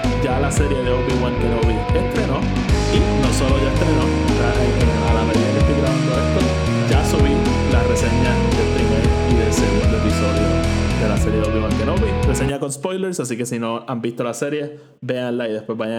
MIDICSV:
0, 0, Header, 1, 5, 480
1, 0, Start_track
1, 0, Tempo, 530504
1, 513, Time_signature, 4, 2, 24, 8
1, 11304, End_track
2, 0, Start_track
2, 0, Title_t, "Soft synth lead"
2, 0, Program_c, 0, 80
2, 54, Note_on_c, 0, 71, 97
2, 404, Note_off_c, 0, 71, 0
2, 527, Note_on_c, 0, 71, 102
2, 1254, Note_on_c, 0, 69, 84
2, 1268, Note_off_c, 0, 71, 0
2, 1502, Note_on_c, 0, 71, 101
2, 1516, Note_off_c, 0, 69, 0
2, 2211, Note_off_c, 0, 71, 0
2, 2463, Note_on_c, 0, 68, 92
2, 2934, Note_on_c, 0, 72, 94
2, 2948, Note_off_c, 0, 68, 0
2, 3415, Note_on_c, 0, 70, 106
2, 3429, Note_off_c, 0, 72, 0
2, 3890, Note_on_c, 0, 68, 91
2, 3903, Note_off_c, 0, 70, 0
2, 4242, Note_off_c, 0, 68, 0
2, 4352, Note_on_c, 0, 70, 108
2, 4854, Note_on_c, 0, 73, 101
2, 4868, Note_off_c, 0, 70, 0
2, 5317, Note_on_c, 0, 75, 116
2, 5330, Note_off_c, 0, 73, 0
2, 5787, Note_on_c, 0, 73, 100
2, 5800, Note_off_c, 0, 75, 0
2, 6148, Note_off_c, 0, 73, 0
2, 6272, Note_on_c, 0, 68, 108
2, 6765, Note_on_c, 0, 71, 104
2, 6778, Note_off_c, 0, 68, 0
2, 7240, Note_on_c, 0, 70, 112
2, 7254, Note_off_c, 0, 71, 0
2, 7707, Note_on_c, 0, 68, 100
2, 7721, Note_off_c, 0, 70, 0
2, 8066, Note_off_c, 0, 68, 0
2, 8175, Note_on_c, 0, 68, 105
2, 8639, Note_on_c, 0, 71, 107
2, 8653, Note_off_c, 0, 68, 0
2, 8885, Note_on_c, 0, 75, 101
2, 8898, Note_off_c, 0, 71, 0
2, 9138, Note_on_c, 0, 76, 119
2, 9152, Note_off_c, 0, 75, 0
2, 9623, Note_off_c, 0, 76, 0
2, 10126, Note_on_c, 0, 73, 98
2, 10805, Note_off_c, 0, 73, 0
2, 10855, Note_on_c, 0, 71, 84
2, 11105, Note_on_c, 0, 68, 98
2, 11119, Note_off_c, 0, 71, 0
2, 11304, Note_off_c, 0, 68, 0
2, 11304, End_track
3, 0, Start_track
3, 0, Title_t, "Overdriven electric guitar"
3, 0, Program_c, 1, 29
3, 0, Note_on_c, 1, 56, 68
3, 0, Note_on_c, 1, 66, 82
3, 39, Note_on_c, 1, 59, 70
3, 265, Note_on_c, 1, 52, 62
3, 492, Note_off_c, 1, 52, 0
3, 495, Note_on_c, 1, 55, 77
3, 512, Note_off_c, 1, 56, 0
3, 517, Note_off_c, 1, 59, 0
3, 523, Note_off_c, 1, 66, 0
3, 745, Note_on_c, 1, 66, 80
3, 985, Note_on_c, 1, 62, 65
3, 1226, Note_on_c, 1, 59, 69
3, 1461, Note_off_c, 1, 66, 0
3, 1472, Note_on_c, 1, 66, 77
3, 1705, Note_off_c, 1, 59, 0
3, 1708, Note_off_c, 1, 55, 0
3, 1716, Note_on_c, 1, 59, 73
3, 1936, Note_off_c, 1, 62, 0
3, 1947, Note_on_c, 1, 62, 72
3, 2194, Note_on_c, 1, 55, 66
3, 2422, Note_on_c, 1, 44, 104
3, 2433, Note_off_c, 1, 55, 0
3, 2433, Note_off_c, 1, 62, 0
3, 2436, Note_off_c, 1, 66, 0
3, 2437, Note_on_c, 1, 51, 105
3, 2438, Note_off_c, 1, 59, 0
3, 2441, Note_on_c, 1, 54, 99
3, 2446, Note_on_c, 1, 60, 110
3, 2455, Note_on_c, 1, 63, 123
3, 2658, Note_off_c, 1, 63, 0
3, 2662, Note_on_c, 1, 63, 80
3, 2664, Note_off_c, 1, 60, 0
3, 2675, Note_on_c, 1, 60, 71
3, 2688, Note_off_c, 1, 54, 0
3, 2691, Note_on_c, 1, 54, 65
3, 2890, Note_off_c, 1, 51, 0
3, 2901, Note_on_c, 1, 51, 77
3, 2907, Note_off_c, 1, 54, 0
3, 2910, Note_off_c, 1, 44, 0
3, 2910, Note_off_c, 1, 60, 0
3, 2911, Note_on_c, 1, 54, 77
3, 2921, Note_on_c, 1, 60, 82
3, 2922, Note_off_c, 1, 63, 0
3, 2925, Note_on_c, 1, 63, 90
3, 3130, Note_off_c, 1, 63, 0
3, 3133, Note_on_c, 1, 63, 78
3, 3139, Note_off_c, 1, 60, 0
3, 3150, Note_on_c, 1, 60, 70
3, 3157, Note_off_c, 1, 54, 0
3, 3161, Note_on_c, 1, 54, 61
3, 3365, Note_off_c, 1, 51, 0
3, 3368, Note_on_c, 1, 44, 91
3, 3376, Note_off_c, 1, 54, 0
3, 3376, Note_on_c, 1, 51, 106
3, 3383, Note_off_c, 1, 60, 0
3, 3387, Note_on_c, 1, 54, 91
3, 3392, Note_off_c, 1, 63, 0
3, 3394, Note_on_c, 1, 60, 103
3, 3403, Note_on_c, 1, 63, 109
3, 3599, Note_off_c, 1, 63, 0
3, 3610, Note_on_c, 1, 63, 85
3, 3618, Note_off_c, 1, 60, 0
3, 3629, Note_on_c, 1, 60, 78
3, 3633, Note_off_c, 1, 54, 0
3, 3644, Note_on_c, 1, 54, 72
3, 3844, Note_off_c, 1, 51, 0
3, 3852, Note_off_c, 1, 54, 0
3, 3854, Note_on_c, 1, 51, 80
3, 3862, Note_off_c, 1, 44, 0
3, 3863, Note_on_c, 1, 54, 84
3, 3869, Note_off_c, 1, 60, 0
3, 3875, Note_off_c, 1, 63, 0
3, 3880, Note_on_c, 1, 60, 90
3, 3886, Note_on_c, 1, 63, 87
3, 4082, Note_off_c, 1, 63, 0
3, 4093, Note_on_c, 1, 63, 67
3, 4099, Note_off_c, 1, 60, 0
3, 4110, Note_on_c, 1, 60, 69
3, 4113, Note_off_c, 1, 54, 0
3, 4124, Note_on_c, 1, 54, 63
3, 4324, Note_off_c, 1, 51, 0
3, 4329, Note_off_c, 1, 63, 0
3, 4333, Note_off_c, 1, 54, 0
3, 4335, Note_on_c, 1, 51, 95
3, 4338, Note_off_c, 1, 60, 0
3, 4344, Note_on_c, 1, 54, 106
3, 4356, Note_on_c, 1, 58, 119
3, 4361, Note_on_c, 1, 63, 113
3, 4555, Note_off_c, 1, 63, 0
3, 4566, Note_on_c, 1, 63, 76
3, 4574, Note_off_c, 1, 58, 0
3, 4585, Note_on_c, 1, 58, 70
3, 4589, Note_off_c, 1, 54, 0
3, 4599, Note_on_c, 1, 54, 65
3, 4791, Note_off_c, 1, 51, 0
3, 4802, Note_on_c, 1, 51, 84
3, 4803, Note_off_c, 1, 54, 0
3, 4812, Note_off_c, 1, 58, 0
3, 4814, Note_on_c, 1, 54, 78
3, 4821, Note_off_c, 1, 63, 0
3, 4823, Note_on_c, 1, 58, 79
3, 4832, Note_on_c, 1, 63, 84
3, 5031, Note_off_c, 1, 63, 0
3, 5041, Note_on_c, 1, 63, 79
3, 5047, Note_off_c, 1, 58, 0
3, 5055, Note_off_c, 1, 54, 0
3, 5058, Note_on_c, 1, 58, 66
3, 5066, Note_on_c, 1, 54, 61
3, 5282, Note_off_c, 1, 51, 0
3, 5292, Note_off_c, 1, 54, 0
3, 5293, Note_on_c, 1, 51, 99
3, 5301, Note_off_c, 1, 58, 0
3, 5303, Note_on_c, 1, 54, 107
3, 5312, Note_on_c, 1, 58, 108
3, 5313, Note_off_c, 1, 63, 0
3, 5324, Note_on_c, 1, 63, 97
3, 5530, Note_off_c, 1, 63, 0
3, 5541, Note_on_c, 1, 63, 86
3, 5542, Note_off_c, 1, 58, 0
3, 5552, Note_on_c, 1, 58, 80
3, 5558, Note_off_c, 1, 54, 0
3, 5569, Note_on_c, 1, 54, 67
3, 5765, Note_off_c, 1, 51, 0
3, 5776, Note_on_c, 1, 51, 81
3, 5779, Note_off_c, 1, 54, 0
3, 5787, Note_off_c, 1, 58, 0
3, 5789, Note_on_c, 1, 54, 87
3, 5793, Note_off_c, 1, 63, 0
3, 5798, Note_on_c, 1, 58, 97
3, 5804, Note_on_c, 1, 63, 87
3, 6006, Note_off_c, 1, 63, 0
3, 6017, Note_on_c, 1, 63, 79
3, 6023, Note_off_c, 1, 58, 0
3, 6033, Note_on_c, 1, 58, 72
3, 6039, Note_off_c, 1, 54, 0
3, 6050, Note_on_c, 1, 54, 59
3, 6248, Note_off_c, 1, 51, 0
3, 6249, Note_off_c, 1, 63, 0
3, 6252, Note_on_c, 1, 52, 101
3, 6257, Note_off_c, 1, 54, 0
3, 6257, Note_off_c, 1, 58, 0
3, 6261, Note_on_c, 1, 56, 115
3, 6275, Note_on_c, 1, 59, 103
3, 6283, Note_on_c, 1, 64, 110
3, 6496, Note_off_c, 1, 64, 0
3, 6500, Note_on_c, 1, 64, 74
3, 6510, Note_off_c, 1, 59, 0
3, 6513, Note_on_c, 1, 59, 69
3, 6526, Note_off_c, 1, 56, 0
3, 6530, Note_on_c, 1, 56, 64
3, 6727, Note_off_c, 1, 52, 0
3, 6731, Note_on_c, 1, 52, 77
3, 6742, Note_off_c, 1, 56, 0
3, 6746, Note_on_c, 1, 56, 85
3, 6755, Note_off_c, 1, 59, 0
3, 6758, Note_on_c, 1, 59, 85
3, 6763, Note_off_c, 1, 64, 0
3, 6767, Note_on_c, 1, 64, 88
3, 6968, Note_off_c, 1, 64, 0
3, 6972, Note_on_c, 1, 64, 74
3, 6984, Note_off_c, 1, 59, 0
3, 6988, Note_on_c, 1, 59, 79
3, 6996, Note_off_c, 1, 56, 0
3, 7000, Note_on_c, 1, 56, 66
3, 7217, Note_off_c, 1, 52, 0
3, 7221, Note_on_c, 1, 52, 95
3, 7229, Note_off_c, 1, 56, 0
3, 7233, Note_on_c, 1, 56, 105
3, 7240, Note_off_c, 1, 59, 0
3, 7244, Note_on_c, 1, 59, 109
3, 7246, Note_off_c, 1, 64, 0
3, 7250, Note_on_c, 1, 64, 107
3, 7443, Note_off_c, 1, 64, 0
3, 7447, Note_on_c, 1, 64, 85
3, 7455, Note_off_c, 1, 59, 0
3, 7459, Note_on_c, 1, 59, 70
3, 7470, Note_off_c, 1, 56, 0
3, 7473, Note_on_c, 1, 56, 72
3, 7679, Note_off_c, 1, 52, 0
3, 7683, Note_on_c, 1, 52, 82
3, 7692, Note_off_c, 1, 56, 0
3, 7695, Note_on_c, 1, 56, 89
3, 7701, Note_off_c, 1, 59, 0
3, 7705, Note_on_c, 1, 59, 91
3, 7708, Note_off_c, 1, 64, 0
3, 7712, Note_on_c, 1, 64, 83
3, 7929, Note_off_c, 1, 64, 0
3, 7933, Note_on_c, 1, 64, 72
3, 7940, Note_off_c, 1, 59, 0
3, 7943, Note_on_c, 1, 59, 65
3, 7958, Note_off_c, 1, 56, 0
3, 7961, Note_on_c, 1, 56, 58
3, 8166, Note_off_c, 1, 52, 0
3, 8169, Note_on_c, 1, 52, 98
3, 8172, Note_off_c, 1, 56, 0
3, 8175, Note_off_c, 1, 59, 0
3, 8182, Note_on_c, 1, 56, 108
3, 8185, Note_off_c, 1, 64, 0
3, 8186, Note_on_c, 1, 59, 109
3, 8196, Note_on_c, 1, 64, 111
3, 8398, Note_off_c, 1, 64, 0
3, 8409, Note_on_c, 1, 64, 73
3, 8418, Note_off_c, 1, 59, 0
3, 8425, Note_off_c, 1, 56, 0
3, 8429, Note_on_c, 1, 59, 67
3, 8436, Note_on_c, 1, 56, 62
3, 8647, Note_off_c, 1, 52, 0
3, 8657, Note_on_c, 1, 52, 80
3, 8658, Note_off_c, 1, 56, 0
3, 8669, Note_off_c, 1, 59, 0
3, 8669, Note_on_c, 1, 56, 77
3, 8680, Note_off_c, 1, 64, 0
3, 8680, Note_on_c, 1, 59, 87
3, 8691, Note_on_c, 1, 64, 86
3, 8879, Note_off_c, 1, 64, 0
3, 8890, Note_on_c, 1, 64, 81
3, 8899, Note_off_c, 1, 59, 0
3, 8908, Note_off_c, 1, 56, 0
3, 8910, Note_on_c, 1, 59, 73
3, 8919, Note_on_c, 1, 56, 60
3, 9118, Note_off_c, 1, 52, 0
3, 9129, Note_on_c, 1, 52, 97
3, 9136, Note_off_c, 1, 56, 0
3, 9147, Note_off_c, 1, 59, 0
3, 9147, Note_on_c, 1, 56, 94
3, 9152, Note_off_c, 1, 64, 0
3, 9158, Note_on_c, 1, 59, 102
3, 9163, Note_on_c, 1, 64, 108
3, 9361, Note_off_c, 1, 64, 0
3, 9372, Note_on_c, 1, 64, 78
3, 9378, Note_off_c, 1, 59, 0
3, 9387, Note_off_c, 1, 56, 0
3, 9389, Note_on_c, 1, 59, 73
3, 9398, Note_on_c, 1, 56, 61
3, 9596, Note_off_c, 1, 52, 0
3, 9607, Note_on_c, 1, 52, 78
3, 9609, Note_off_c, 1, 56, 0
3, 9618, Note_off_c, 1, 59, 0
3, 9620, Note_on_c, 1, 56, 78
3, 9625, Note_off_c, 1, 64, 0
3, 9629, Note_on_c, 1, 59, 86
3, 9636, Note_on_c, 1, 64, 85
3, 9825, Note_off_c, 1, 64, 0
3, 9835, Note_on_c, 1, 64, 66
3, 9842, Note_off_c, 1, 59, 0
3, 9852, Note_on_c, 1, 59, 73
3, 9855, Note_off_c, 1, 56, 0
3, 9866, Note_on_c, 1, 56, 59
3, 10078, Note_off_c, 1, 64, 0
3, 10084, Note_off_c, 1, 52, 0
3, 10086, Note_off_c, 1, 59, 0
3, 10093, Note_off_c, 1, 56, 0
3, 10094, Note_on_c, 1, 52, 73
3, 10323, Note_off_c, 1, 52, 0
3, 10334, Note_on_c, 1, 52, 62
3, 10575, Note_on_c, 1, 56, 67
3, 10826, Note_on_c, 1, 66, 69
3, 11073, Note_on_c, 1, 59, 72
3, 11303, Note_off_c, 1, 56, 0
3, 11304, Note_off_c, 1, 52, 0
3, 11304, Note_off_c, 1, 59, 0
3, 11304, Note_off_c, 1, 66, 0
3, 11304, End_track
4, 0, Start_track
4, 0, Title_t, "Fingered electric bass"
4, 0, Program_c, 2, 33
4, 35, Note_on_c, 2, 32, 96
4, 184, Note_off_c, 2, 32, 0
4, 278, Note_on_c, 2, 28, 88
4, 427, Note_off_c, 2, 28, 0
4, 515, Note_on_c, 2, 31, 93
4, 665, Note_off_c, 2, 31, 0
4, 765, Note_on_c, 2, 31, 85
4, 912, Note_off_c, 2, 31, 0
4, 998, Note_on_c, 2, 38, 86
4, 1147, Note_off_c, 2, 38, 0
4, 1233, Note_on_c, 2, 31, 75
4, 1384, Note_off_c, 2, 31, 0
4, 1470, Note_on_c, 2, 31, 93
4, 1622, Note_off_c, 2, 31, 0
4, 1712, Note_on_c, 2, 31, 84
4, 1864, Note_off_c, 2, 31, 0
4, 1960, Note_on_c, 2, 35, 86
4, 2109, Note_off_c, 2, 35, 0
4, 2188, Note_on_c, 2, 31, 80
4, 2341, Note_off_c, 2, 31, 0
4, 2432, Note_on_c, 2, 32, 91
4, 2650, Note_off_c, 2, 32, 0
4, 2671, Note_on_c, 2, 32, 89
4, 2889, Note_off_c, 2, 32, 0
4, 2915, Note_on_c, 2, 32, 91
4, 3131, Note_off_c, 2, 32, 0
4, 3153, Note_on_c, 2, 32, 83
4, 3370, Note_off_c, 2, 32, 0
4, 3380, Note_on_c, 2, 32, 96
4, 3603, Note_off_c, 2, 32, 0
4, 3622, Note_on_c, 2, 39, 88
4, 3843, Note_off_c, 2, 39, 0
4, 3870, Note_on_c, 2, 32, 99
4, 4088, Note_off_c, 2, 32, 0
4, 4114, Note_on_c, 2, 32, 88
4, 4330, Note_off_c, 2, 32, 0
4, 4353, Note_on_c, 2, 39, 105
4, 4783, Note_off_c, 2, 39, 0
4, 4835, Note_on_c, 2, 44, 98
4, 5049, Note_off_c, 2, 44, 0
4, 5068, Note_on_c, 2, 39, 83
4, 5285, Note_off_c, 2, 39, 0
4, 5314, Note_on_c, 2, 51, 98
4, 5528, Note_off_c, 2, 51, 0
4, 5557, Note_on_c, 2, 39, 94
4, 5769, Note_off_c, 2, 39, 0
4, 5795, Note_on_c, 2, 39, 98
4, 6008, Note_off_c, 2, 39, 0
4, 6030, Note_on_c, 2, 46, 99
4, 6245, Note_off_c, 2, 46, 0
4, 6267, Note_on_c, 2, 28, 104
4, 6483, Note_off_c, 2, 28, 0
4, 6507, Note_on_c, 2, 28, 92
4, 6722, Note_off_c, 2, 28, 0
4, 6753, Note_on_c, 2, 28, 99
4, 6965, Note_off_c, 2, 28, 0
4, 6986, Note_on_c, 2, 28, 84
4, 7201, Note_off_c, 2, 28, 0
4, 7232, Note_on_c, 2, 28, 92
4, 7444, Note_off_c, 2, 28, 0
4, 7478, Note_on_c, 2, 35, 92
4, 7688, Note_off_c, 2, 35, 0
4, 7700, Note_on_c, 2, 28, 98
4, 7918, Note_off_c, 2, 28, 0
4, 7940, Note_on_c, 2, 28, 101
4, 8157, Note_off_c, 2, 28, 0
4, 8186, Note_on_c, 2, 28, 103
4, 8616, Note_off_c, 2, 28, 0
4, 8670, Note_on_c, 2, 32, 97
4, 8883, Note_off_c, 2, 32, 0
4, 8900, Note_on_c, 2, 28, 85
4, 9117, Note_off_c, 2, 28, 0
4, 9131, Note_on_c, 2, 40, 100
4, 9353, Note_off_c, 2, 40, 0
4, 9374, Note_on_c, 2, 28, 91
4, 9595, Note_off_c, 2, 28, 0
4, 9615, Note_on_c, 2, 28, 94
4, 9836, Note_off_c, 2, 28, 0
4, 9862, Note_on_c, 2, 35, 93
4, 10080, Note_off_c, 2, 35, 0
4, 10108, Note_on_c, 2, 28, 87
4, 10554, Note_off_c, 2, 28, 0
4, 10576, Note_on_c, 2, 28, 83
4, 10805, Note_off_c, 2, 28, 0
4, 10825, Note_on_c, 2, 28, 81
4, 11050, Note_off_c, 2, 28, 0
4, 11073, Note_on_c, 2, 35, 90
4, 11296, Note_off_c, 2, 35, 0
4, 11304, End_track
5, 0, Start_track
5, 0, Title_t, "Drums"
5, 33, Note_on_c, 9, 46, 55
5, 39, Note_on_c, 9, 38, 108
5, 124, Note_off_c, 9, 46, 0
5, 129, Note_off_c, 9, 38, 0
5, 514, Note_on_c, 9, 46, 60
5, 516, Note_on_c, 9, 36, 105
5, 605, Note_off_c, 9, 46, 0
5, 606, Note_off_c, 9, 36, 0
5, 991, Note_on_c, 9, 46, 54
5, 997, Note_on_c, 9, 38, 107
5, 1082, Note_off_c, 9, 46, 0
5, 1087, Note_off_c, 9, 38, 0
5, 1471, Note_on_c, 9, 46, 56
5, 1472, Note_on_c, 9, 36, 104
5, 1561, Note_off_c, 9, 46, 0
5, 1562, Note_off_c, 9, 36, 0
5, 1712, Note_on_c, 9, 36, 71
5, 1802, Note_off_c, 9, 36, 0
5, 1948, Note_on_c, 9, 46, 58
5, 1953, Note_on_c, 9, 38, 116
5, 2038, Note_off_c, 9, 46, 0
5, 2044, Note_off_c, 9, 38, 0
5, 2193, Note_on_c, 9, 38, 60
5, 2283, Note_off_c, 9, 38, 0
5, 2319, Note_on_c, 9, 38, 85
5, 2409, Note_off_c, 9, 38, 0
5, 2434, Note_on_c, 9, 36, 115
5, 2436, Note_on_c, 9, 49, 124
5, 2436, Note_on_c, 9, 57, 89
5, 2524, Note_off_c, 9, 36, 0
5, 2526, Note_off_c, 9, 49, 0
5, 2526, Note_off_c, 9, 57, 0
5, 2676, Note_on_c, 9, 36, 90
5, 2683, Note_on_c, 9, 57, 61
5, 2767, Note_off_c, 9, 36, 0
5, 2773, Note_off_c, 9, 57, 0
5, 2924, Note_on_c, 9, 57, 80
5, 2929, Note_on_c, 9, 38, 114
5, 3015, Note_off_c, 9, 57, 0
5, 3020, Note_off_c, 9, 38, 0
5, 3157, Note_on_c, 9, 36, 89
5, 3164, Note_on_c, 9, 57, 61
5, 3247, Note_off_c, 9, 36, 0
5, 3255, Note_off_c, 9, 57, 0
5, 3405, Note_on_c, 9, 57, 80
5, 3495, Note_off_c, 9, 57, 0
5, 3636, Note_on_c, 9, 57, 66
5, 3726, Note_off_c, 9, 57, 0
5, 3873, Note_on_c, 9, 57, 90
5, 3878, Note_on_c, 9, 38, 114
5, 3963, Note_off_c, 9, 57, 0
5, 3968, Note_off_c, 9, 38, 0
5, 4116, Note_on_c, 9, 57, 72
5, 4207, Note_off_c, 9, 57, 0
5, 4348, Note_on_c, 9, 57, 94
5, 4353, Note_on_c, 9, 36, 121
5, 4439, Note_off_c, 9, 57, 0
5, 4443, Note_off_c, 9, 36, 0
5, 4592, Note_on_c, 9, 36, 94
5, 4593, Note_on_c, 9, 57, 67
5, 4683, Note_off_c, 9, 36, 0
5, 4683, Note_off_c, 9, 57, 0
5, 4831, Note_on_c, 9, 57, 92
5, 4837, Note_on_c, 9, 38, 123
5, 4922, Note_off_c, 9, 57, 0
5, 4927, Note_off_c, 9, 38, 0
5, 5070, Note_on_c, 9, 57, 64
5, 5073, Note_on_c, 9, 36, 90
5, 5161, Note_off_c, 9, 57, 0
5, 5163, Note_off_c, 9, 36, 0
5, 5308, Note_on_c, 9, 57, 92
5, 5398, Note_off_c, 9, 57, 0
5, 5556, Note_on_c, 9, 57, 68
5, 5646, Note_off_c, 9, 57, 0
5, 5793, Note_on_c, 9, 57, 90
5, 5798, Note_on_c, 9, 38, 120
5, 5883, Note_off_c, 9, 57, 0
5, 5889, Note_off_c, 9, 38, 0
5, 6029, Note_on_c, 9, 57, 67
5, 6120, Note_off_c, 9, 57, 0
5, 6258, Note_on_c, 9, 57, 98
5, 6268, Note_on_c, 9, 36, 124
5, 6348, Note_off_c, 9, 57, 0
5, 6359, Note_off_c, 9, 36, 0
5, 6509, Note_on_c, 9, 57, 62
5, 6510, Note_on_c, 9, 36, 96
5, 6514, Note_on_c, 9, 38, 36
5, 6599, Note_off_c, 9, 57, 0
5, 6600, Note_off_c, 9, 36, 0
5, 6605, Note_off_c, 9, 38, 0
5, 6743, Note_on_c, 9, 57, 83
5, 6748, Note_on_c, 9, 38, 124
5, 6834, Note_off_c, 9, 57, 0
5, 6839, Note_off_c, 9, 38, 0
5, 6979, Note_on_c, 9, 57, 63
5, 6986, Note_on_c, 9, 36, 91
5, 7069, Note_off_c, 9, 57, 0
5, 7077, Note_off_c, 9, 36, 0
5, 7228, Note_on_c, 9, 57, 79
5, 7318, Note_off_c, 9, 57, 0
5, 7467, Note_on_c, 9, 57, 63
5, 7558, Note_off_c, 9, 57, 0
5, 7705, Note_on_c, 9, 57, 90
5, 7710, Note_on_c, 9, 38, 113
5, 7795, Note_off_c, 9, 57, 0
5, 7801, Note_off_c, 9, 38, 0
5, 7948, Note_on_c, 9, 57, 69
5, 7954, Note_on_c, 9, 38, 35
5, 8039, Note_off_c, 9, 57, 0
5, 8044, Note_off_c, 9, 38, 0
5, 8183, Note_on_c, 9, 57, 91
5, 8184, Note_on_c, 9, 36, 124
5, 8273, Note_off_c, 9, 57, 0
5, 8275, Note_off_c, 9, 36, 0
5, 8423, Note_on_c, 9, 36, 95
5, 8423, Note_on_c, 9, 57, 71
5, 8513, Note_off_c, 9, 36, 0
5, 8513, Note_off_c, 9, 57, 0
5, 8659, Note_on_c, 9, 57, 95
5, 8664, Note_on_c, 9, 38, 125
5, 8749, Note_off_c, 9, 57, 0
5, 8754, Note_off_c, 9, 38, 0
5, 8902, Note_on_c, 9, 36, 81
5, 8902, Note_on_c, 9, 57, 67
5, 8992, Note_off_c, 9, 57, 0
5, 8993, Note_off_c, 9, 36, 0
5, 9138, Note_on_c, 9, 57, 90
5, 9229, Note_off_c, 9, 57, 0
5, 9380, Note_on_c, 9, 57, 69
5, 9470, Note_off_c, 9, 57, 0
5, 9624, Note_on_c, 9, 57, 92
5, 9714, Note_off_c, 9, 57, 0
5, 9866, Note_on_c, 9, 57, 68
5, 9957, Note_off_c, 9, 57, 0
5, 10107, Note_on_c, 9, 36, 104
5, 10107, Note_on_c, 9, 42, 83
5, 10197, Note_off_c, 9, 36, 0
5, 10198, Note_off_c, 9, 42, 0
5, 10355, Note_on_c, 9, 42, 66
5, 10445, Note_off_c, 9, 42, 0
5, 10595, Note_on_c, 9, 42, 81
5, 10600, Note_on_c, 9, 38, 111
5, 10686, Note_off_c, 9, 42, 0
5, 10691, Note_off_c, 9, 38, 0
5, 10831, Note_on_c, 9, 36, 82
5, 10832, Note_on_c, 9, 42, 58
5, 10921, Note_off_c, 9, 36, 0
5, 10923, Note_off_c, 9, 42, 0
5, 11065, Note_on_c, 9, 42, 75
5, 11071, Note_on_c, 9, 36, 81
5, 11155, Note_off_c, 9, 42, 0
5, 11161, Note_off_c, 9, 36, 0
5, 11304, End_track
0, 0, End_of_file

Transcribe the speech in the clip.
ya la serie de Obi-Wan Kenobi estrenó. Y no solo ya estrenó, a, en- a la medida que estoy grabando esto, ya subí la reseña del primer y del segundo episodio de la serie de Obi-Wan Kenobi. Reseña con spoilers, así que si no han visto la serie, véanla y después vayan